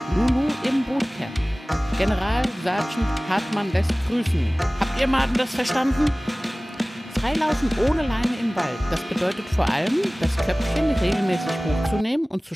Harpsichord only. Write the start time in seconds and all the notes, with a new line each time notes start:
Already playing: D#3 A#3 C4 G#4
1.69 D#3 A#3 C4
1.74 G#4
2.78 D#3 A#3 C4
2.83 G#4
4.59 F3 G#3 C4
4.64 G#4
5.69 F3 G#3 C4
5.74 G#4
7.49 F3 G#3 C4
7.53 G#4
8.58 F3 G#3 C4
8.62 G#4
10.38 E3 A3 C4
10.42 G4
11.47 E3 A3 C4
11.52 G4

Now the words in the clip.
Lulu im Bootcamp. General Sergeant Hartmann lässt grüßen. Habt ihr Maden das verstanden? Freilaufen ohne Leine im Wald, das bedeutet vor allem, das Köpfchen regelmäßig hochzunehmen und zu